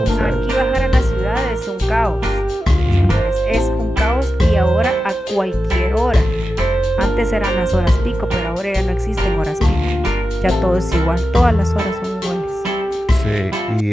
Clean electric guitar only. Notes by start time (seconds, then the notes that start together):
0.49 A#3 D4 F4 A#4
1.36 A#3 D4 F4 A#4
1.61 muted clean electric guitar stroke
2.22 A#3 D4 F4 A#4
3.10 A#3 D4 F4 A#4
3.96 G3 C4 E4 A4
4.84 G3 C4 E4 A4
5.09 muted clean electric guitar stroke
5.70 G3 C4 E4 A4
6.58 G3 C4 E4 A4
7.44 G3 D4 F4 A#4
8.31 G3 D4 F4 A#4
8.56 muted clean electric guitar stroke
9.17 G3 D4 F4 A#4
10.04 G3 D4 F4 A#4
10.92 G3 C4 E4 A4
11.79 G3 C4 E4 A4
12.04 muted clean electric guitar stroke
12.65 G3 C4 E4 A4
13.52 G3 C4 E4 A4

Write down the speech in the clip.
O sea, Aquí es- bajar a la ciudad es un caos, señores. Es un caos y ahora a cualquier hora. Antes eran las horas pico, pero ahora ya no existen horas pico. Ya todo es igual. Todas las horas son iguales. Sí, y